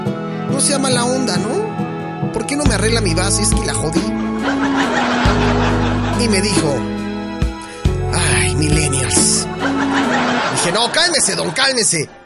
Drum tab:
CC |------|x-----|------|------|
HH |------|-xxxxx|xxxxxx|xxxxxx|
SD |------|--oo--|--oo--|---o--|
BD |------|o-o---|o----o|o-o---|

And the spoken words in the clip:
No sea mala onda, ¿no? ¿Por qué no me arregla mi base? Es que la jodí. Y me dijo, ay, millennials. Dije, no, cálmese, don, cálmese.